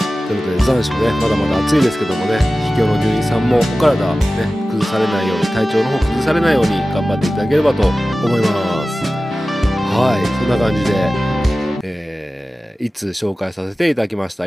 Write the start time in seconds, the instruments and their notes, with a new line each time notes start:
Already playing: twelve-string acoustic guitar D3 A3, overdriven electric guitar D3 D4, lead electric guitar D5
0.00 twelve-string acoustic guitar D4 F#4, snare, ride
0.28 overdriven electric guitar D3, twelve-string acoustic guitar A3 D4 F#4
0.58 picked electric bass D2, twelve-string acoustic guitar D3 A3 D4 F#4, lead electric guitar D5, kick, ride
0.89 overdriven electric guitar D3, lead electric guitar C5
1.18 twelve-string acoustic guitar D3 A3 D4 F#4, ride
1.50 overdriven electric guitar D3, lead electric guitar D5
1.77 twelve-string acoustic guitar D3 A3 D4, lead electric guitar E5
1.81 twelve-string acoustic guitar F#4, snare, ride
2.09 overdriven electric guitar D3, twelve-string acoustic guitar A3 D4 F#4, lead electric guitar F#5, ride
2.37 picked electric bass A1, twelve-string acoustic guitar D3 A3 D4 F#4, kick, ride
2.70 overdriven electric guitar D3
2.98 twelve-string acoustic guitar D3 A3 D4, ride
3.02 twelve-string acoustic guitar F#4
3.30 overdriven electric guitar D3
3.59 picked electric bass B1, twelve-string acoustic guitar D3 A3 D4 F#4, snare, ride
3.91 picked electric bass A1, overdriven electric guitar D3
4.20 picked electric bass G1, twelve-string acoustic guitar G3 A3 D4 G4, kick, crash
4.51 overdriven electric guitar G3 A3
4.80 twelve-string acoustic guitar G3 A3 D4 G4, lead electric guitar A4 D5, snare, closed hi-hat
5.11 overdriven electric guitar G3 A3, lead electric guitar G4 B4
5.41 twelve-string acoustic guitar G3 A3 D4 G4, lead electric guitar G4, snare, closed hi-hat
5.70 overdriven electric guitar G3 A3 D4
6.00 picked electric bass D2, twelve-string acoustic guitar G3 A3 D4 G4, kick, closed hi-hat
6.32 overdriven electric guitar G3 A3
6.61 picked electric bass G1, twelve-string acoustic guitar G3 A3 D4 G4, snare, closed hi-hat
6.92 overdriven electric guitar G3 A3
7.22 twelve-string acoustic guitar G3 A3 D4 G4, snare, closed hi-hat
7.53 overdriven electric guitar G3, twelve-string acoustic guitar A3 D4 G4
7.82 picked electric bass C2, twelve-string acoustic guitar C3 E3 G3 D4 G4, lead electric guitar B4, kick, closed hi-hat
7.97 lead electric guitar C5
8.12 overdriven electric guitar C3 E3, lead electric guitar D5
8.27 lead electric guitar E5
8.42 overdriven electric guitar C3, twelve-string acoustic guitar E3 G3 D4, snare, closed hi-hat
8.46 twelve-string acoustic guitar G4
8.72 overdriven electric guitar C3 E3, twelve-string acoustic guitar D4 G4
8.76 twelve-string acoustic guitar G3
9.02 overdriven electric guitar C3, twelve-string acoustic guitar E3 G3 D4 G4, snare, closed hi-hat
9.31 overdriven electric guitar C3 E3 G3
9.48 lead electric guitar D5
9.63 picked electric bass G2, twelve-string acoustic guitar C3 E3 G3 D4 G4, kick, closed hi-hat
9.78 lead electric guitar C5
9.92 overdriven electric guitar C3 E3, lead electric guitar C5
10.23 picked electric bass C2, overdriven electric guitar C3, twelve-string acoustic guitar E3 G3 D4 G4, snare, closed hi-hat
10.54 overdriven electric guitar C3 E3, twelve-string acoustic guitar G3 D4 G4
10.84 picked electric bass A1, overdriven electric guitar C3, twelve-string acoustic guitar E3 G3 D4 G4, snare, closed hi-hat
11.01 picked electric bass B1
11.14 picked electric bass C2, overdriven electric guitar C3 E3, twelve-string acoustic guitar G3 D4 G4
11.31 picked electric bass D2
11.44 picked electric bass D2, twelve-string acoustic guitar D3 A3 D4 F#4, kick, closed hi-hat, tambourine
11.60 tambourine
11.76 overdriven electric guitar D3 A3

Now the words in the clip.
ということで残暑ね、まだまだ暑いですけどもね、秘境の住人さんもお体ね、崩されないように、体調の方崩されないように頑張っていただければと思います。はい。そんな感じで、えー、いつ紹介させていただきました。